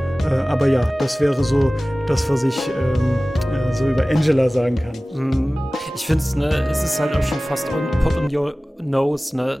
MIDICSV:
0, 0, Header, 1, 9, 480
1, 0, Start_track
1, 0, Tempo, 789474
1, 118, Time_signature, 4, 2, 24, 8
1, 5030, End_track
2, 0, Start_track
2, 0, Title_t, "Flugelhorn"
2, 0, Program_c, 0, 56
2, 0, Note_on_c, 0, 73, 88
2, 128, Note_on_c, 0, 75, 102
2, 137, Note_off_c, 0, 73, 0
2, 855, Note_on_c, 0, 72, 78
2, 865, Note_off_c, 0, 75, 0
2, 1095, Note_on_c, 0, 70, 97
2, 1104, Note_off_c, 0, 72, 0
2, 1575, Note_on_c, 0, 73, 91
2, 1584, Note_off_c, 0, 70, 0
2, 1806, Note_off_c, 0, 73, 0
2, 1811, Note_on_c, 0, 73, 86
2, 2053, Note_on_c, 0, 75, 98
2, 2062, Note_off_c, 0, 73, 0
2, 2765, Note_off_c, 0, 75, 0
2, 3966, Note_on_c, 0, 75, 111
2, 4448, Note_on_c, 0, 73, 104
2, 4457, Note_off_c, 0, 75, 0
2, 4688, Note_on_c, 0, 72, 102
2, 4697, Note_off_c, 0, 73, 0
2, 5030, Note_off_c, 0, 72, 0
2, 5030, End_track
3, 0, Start_track
3, 0, Title_t, "Clean electric guitar"
3, 0, Program_c, 1, 27
3, 3382, Note_on_c, 1, 68, 70
3, 3476, Note_off_c, 1, 68, 0
3, 3485, Note_on_c, 1, 72, 88
3, 3623, Note_off_c, 1, 72, 0
3, 3623, Note_on_c, 1, 70, 75
3, 3945, Note_off_c, 1, 70, 0
3, 5030, End_track
4, 0, Start_track
4, 0, Title_t, "Tine electric piano"
4, 0, Program_c, 2, 4
4, 0, Control_c, 2, 64, 127
4, 0, Note_on_c, 2, 61, 73
4, 0, Note_on_c, 2, 63, 68
4, 0, Note_on_c, 2, 66, 69
4, 0, Note_on_c, 2, 70, 70
4, 126, Note_off_c, 2, 61, 0
4, 126, Control_c, 2, 64, 0
4, 127, Note_off_c, 2, 66, 0
4, 130, Note_off_c, 2, 63, 0
4, 131, Note_off_c, 2, 70, 0
4, 239, Control_c, 2, 64, 127
4, 834, Note_on_c, 2, 61, 57
4, 840, Note_on_c, 2, 63, 55
4, 848, Note_on_c, 2, 68, 55
4, 854, Note_on_c, 2, 70, 54
4, 859, Note_on_c, 2, 72, 65
4, 1015, Note_off_c, 2, 61, 0
4, 1018, Note_off_c, 2, 63, 0
4, 1022, Note_off_c, 2, 68, 0
4, 1025, Note_off_c, 2, 70, 0
4, 1028, Note_off_c, 2, 72, 0
4, 1551, Note_on_c, 2, 61, 67
4, 1558, Note_on_c, 2, 63, 58
4, 1564, Note_on_c, 2, 68, 63
4, 1572, Note_on_c, 2, 70, 59
4, 1577, Note_on_c, 2, 71, 66
4, 1613, Note_off_c, 2, 71, 0
4, 1617, Note_on_c, 2, 73, 74
4, 2030, Note_on_c, 2, 60, 61
4, 2035, Note_off_c, 2, 61, 0
4, 2037, Note_on_c, 2, 65, 56
4, 2038, Note_off_c, 2, 63, 0
4, 2041, Note_off_c, 2, 68, 0
4, 2041, Note_off_c, 2, 70, 0
4, 2041, Note_on_c, 2, 66, 53
4, 2045, Control_c, 2, 64, 0
4, 2049, Note_on_c, 2, 70, 54
4, 2057, Note_on_c, 2, 72, 74
4, 2067, Note_off_c, 2, 73, 0
4, 2144, Control_c, 2, 64, 127
4, 2330, Note_off_c, 2, 60, 0
4, 2333, Note_off_c, 2, 65, 0
4, 2335, Note_off_c, 2, 66, 0
4, 2339, Note_off_c, 2, 70, 0
4, 2343, Note_off_c, 2, 72, 0
4, 3967, Control_c, 2, 64, 0
4, 4065, Control_c, 2, 64, 127
4, 4671, Note_on_c, 2, 58, 70
4, 4678, Note_on_c, 2, 60, 65
4, 4684, Note_on_c, 2, 63, 71
4, 4691, Note_on_c, 2, 65, 68
4, 4698, Note_on_c, 2, 68, 89
4, 4854, Note_off_c, 2, 58, 0
4, 4857, Note_off_c, 2, 60, 0
4, 4860, Note_off_c, 2, 63, 0
4, 4863, Note_off_c, 2, 65, 0
4, 4867, Note_off_c, 2, 68, 0
4, 5030, End_track
5, 0, Start_track
5, 0, Title_t, "Horn section"
5, 0, Program_c, 3, 61
5, 3959, Note_on_c, 3, 53, 72
5, 3960, Note_on_c, 3, 48, 76
5, 3960, Note_on_c, 3, 56, 73
5, 5030, Note_off_c, 3, 48, 0
5, 5030, Note_off_c, 3, 53, 0
5, 5030, Note_off_c, 3, 56, 0
5, 5030, End_track
6, 0, Start_track
6, 0, Title_t, "Tonewheel organ"
6, 0, Program_c, 4, 16
6, 3959, Note_on_c, 4, 48, 65
6, 3959, Note_on_c, 4, 63, 78
6, 3960, Note_on_c, 4, 53, 69
6, 5030, Note_off_c, 4, 48, 0
6, 5030, Note_off_c, 4, 53, 0
6, 5030, Note_off_c, 4, 63, 0
6, 5030, End_track
7, 0, Start_track
7, 0, Title_t, "Fingered electric bass"
7, 0, Program_c, 5, 33
7, 0, Note_on_c, 5, 29, 97
7, 124, Note_off_c, 5, 29, 0
7, 124, Note_on_c, 5, 30, 86
7, 508, Note_off_c, 5, 30, 0
7, 847, Note_on_c, 5, 32, 90
7, 1437, Note_off_c, 5, 32, 0
7, 1704, Note_on_c, 5, 30, 86
7, 1783, Note_off_c, 5, 30, 0
7, 1798, Note_on_c, 5, 31, 71
7, 1992, Note_off_c, 5, 31, 0
7, 2042, Note_on_c, 5, 32, 86
7, 2874, Note_off_c, 5, 32, 0
7, 3241, Note_on_c, 5, 36, 77
7, 3433, Note_off_c, 5, 36, 0
7, 3718, Note_on_c, 5, 36, 86
7, 3912, Note_off_c, 5, 36, 0
7, 3961, Note_on_c, 5, 37, 100
7, 4153, Note_off_c, 5, 37, 0
7, 4344, Note_on_c, 5, 36, 82
7, 4423, Note_off_c, 5, 36, 0
7, 4824, Note_on_c, 5, 34, 97
7, 4903, Note_off_c, 5, 34, 0
7, 5030, End_track
8, 0, Start_track
8, 0, Title_t, "Muted fingered electric bass strokes"
8, 744, Note_on_c, 9, 29, 49
8, 805, Note_off_c, 9, 29, 0
8, 4687, Note_on_c, 9, 29, 46
8, 4747, Note_off_c, 9, 29, 0
8, 5030, End_track
9, 0, Start_track
9, 0, Title_t, "Drums"
9, 119, Note_on_c, 9, 36, 98
9, 126, Note_on_c, 9, 42, 86
9, 180, Note_off_c, 9, 36, 0
9, 186, Note_off_c, 9, 42, 0
9, 369, Note_on_c, 9, 42, 71
9, 430, Note_off_c, 9, 42, 0
9, 502, Note_on_c, 9, 36, 88
9, 563, Note_off_c, 9, 36, 0
9, 608, Note_on_c, 9, 42, 57
9, 610, Note_on_c, 9, 38, 90
9, 669, Note_off_c, 9, 42, 0
9, 671, Note_off_c, 9, 38, 0
9, 841, Note_on_c, 9, 42, 58
9, 902, Note_off_c, 9, 42, 0
9, 981, Note_on_c, 9, 36, 73
9, 1042, Note_off_c, 9, 36, 0
9, 1086, Note_on_c, 9, 42, 92
9, 1147, Note_off_c, 9, 42, 0
9, 1317, Note_on_c, 9, 36, 72
9, 1324, Note_on_c, 9, 42, 65
9, 1378, Note_off_c, 9, 36, 0
9, 1385, Note_off_c, 9, 42, 0
9, 1564, Note_on_c, 9, 42, 71
9, 1569, Note_on_c, 9, 38, 86
9, 1625, Note_off_c, 9, 42, 0
9, 1630, Note_off_c, 9, 38, 0
9, 1791, Note_on_c, 9, 46, 47
9, 1794, Note_on_c, 9, 36, 77
9, 1852, Note_off_c, 9, 46, 0
9, 1855, Note_off_c, 9, 36, 0
9, 2039, Note_on_c, 9, 36, 106
9, 2043, Note_on_c, 9, 42, 77
9, 2100, Note_off_c, 9, 36, 0
9, 2104, Note_off_c, 9, 42, 0
9, 2289, Note_on_c, 9, 42, 63
9, 2349, Note_off_c, 9, 42, 0
9, 2421, Note_on_c, 9, 36, 90
9, 2481, Note_off_c, 9, 36, 0
9, 2525, Note_on_c, 9, 42, 52
9, 2527, Note_on_c, 9, 38, 96
9, 2586, Note_off_c, 9, 42, 0
9, 2588, Note_off_c, 9, 38, 0
9, 2758, Note_on_c, 9, 42, 60
9, 2819, Note_off_c, 9, 42, 0
9, 2899, Note_on_c, 9, 36, 81
9, 2960, Note_off_c, 9, 36, 0
9, 3003, Note_on_c, 9, 42, 91
9, 3064, Note_off_c, 9, 42, 0
9, 3237, Note_on_c, 9, 36, 87
9, 3243, Note_on_c, 9, 42, 61
9, 3297, Note_off_c, 9, 36, 0
9, 3304, Note_off_c, 9, 42, 0
9, 3484, Note_on_c, 9, 42, 72
9, 3488, Note_on_c, 9, 38, 84
9, 3545, Note_off_c, 9, 42, 0
9, 3549, Note_off_c, 9, 38, 0
9, 3711, Note_on_c, 9, 42, 67
9, 3714, Note_on_c, 9, 36, 85
9, 3772, Note_off_c, 9, 42, 0
9, 3775, Note_off_c, 9, 36, 0
9, 3958, Note_on_c, 9, 36, 115
9, 3962, Note_on_c, 9, 42, 94
9, 4019, Note_off_c, 9, 36, 0
9, 4023, Note_off_c, 9, 42, 0
9, 4207, Note_on_c, 9, 42, 76
9, 4268, Note_off_c, 9, 42, 0
9, 4341, Note_on_c, 9, 36, 94
9, 4346, Note_on_c, 9, 42, 33
9, 4401, Note_off_c, 9, 36, 0
9, 4407, Note_off_c, 9, 42, 0
9, 4447, Note_on_c, 9, 42, 64
9, 4449, Note_on_c, 9, 38, 112
9, 4508, Note_off_c, 9, 42, 0
9, 4510, Note_off_c, 9, 38, 0
9, 4681, Note_on_c, 9, 42, 62
9, 4741, Note_off_c, 9, 42, 0
9, 4820, Note_on_c, 9, 36, 87
9, 4824, Note_on_c, 9, 42, 30
9, 4881, Note_off_c, 9, 36, 0
9, 4884, Note_off_c, 9, 42, 0
9, 4924, Note_on_c, 9, 42, 100
9, 4928, Note_on_c, 9, 36, 90
9, 4985, Note_off_c, 9, 42, 0
9, 4988, Note_off_c, 9, 36, 0
9, 5030, End_track
0, 0, End_of_file